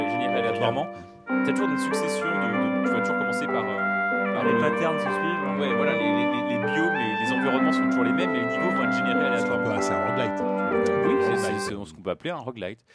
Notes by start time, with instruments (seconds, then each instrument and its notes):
Already playing: felt piano D4, french horn F4, oboe D5
0.18 cello G2
0.34 felt piano A#4
1.26 cello G2, felt piano C4, oboe A#4
1.59 oboe C5
1.76 cello G2
1.91 felt piano A4, oboe D5
2.21 cello G2, oboe F5
2.53 felt piano C4, oboe D5
2.71 cello G2
2.84 cello G2, felt piano B3, oboe F5
3.33 cello G2
3.48 felt piano G4, oboe E5
3.78 oboe F5
4.11 cello G3, felt piano B3
4.25 oboe D5
4.42 cello G2, felt piano A#3, oboe C5
4.73 oboe D5
4.90 cello G2
5.06 felt piano G4, oboe C5
5.37 cello G2
5.70 felt piano A#3, oboe D5
5.85 cello E3
6.00 cello G2, felt piano D4
6.32 oboe D5
6.47 cello G2
6.63 felt piano A4, oboe G5
6.95 oboe A5
7.25 cello G3, felt piano C4
7.38 oboe G5
7.43 oboe F5
7.57 cello G2, french horn C4, felt piano C4, oboe E5
7.88 oboe F5
8.03 cello G2
8.20 felt piano A4, oboe E5
8.51 cello G2
8.82 felt piano C4, oboe F5
8.99 cello G2
9.14 cello G2, felt piano B3, french horn D4
9.47 oboe F5
9.62 cello G2
9.77 felt piano G4, oboe E5
10.40 cello G3, felt piano B3
10.57 oboe F5
10.71 cello G2, felt piano A#3, french horn G4, oboe D5
11.04 oboe C5
11.20 cello G2
11.34 felt piano G4, oboe C5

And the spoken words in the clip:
générés aléatoirement. Tu as toujours une succession de, de- Tu vas toujours commencer par. euh, par Ah, les le- patterns se suivent. Ouais, voilà, les, les- les- les biomes, les, les environnements sont toujours les mêmes, mais les niveaux vont être générés aléatoirement. c'est un roguelite, ce qu'on appelle un Oui, c'est ce qu'on peut appeler un roguelite.